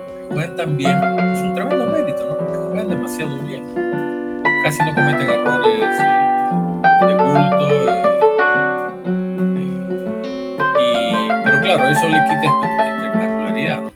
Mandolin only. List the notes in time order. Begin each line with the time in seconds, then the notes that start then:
0.85 F5
1.02 F5
1.18 F5
1.71 D5
4.45 B5
4.80 A5
4.97 G5
5.13 E5
5.28 D5
5.46 B4
5.64 A4
5.82 G4
5.99 G4
6.84 G5
7.02 D5
7.19 A4
7.35 F5
7.52 D5
7.69 A4
7.87 F5
8.04 D5
8.21 A4
8.38 D4 F#4
10.60 C5
10.75 D5
10.94 F5
11.13 C5
11.30 F5
11.46 G5
11.62 F5
11.78 G5
11.96 A5
12.12 G5
12.29 A5
12.46 C6
12.63 A5
12.78 E5 A5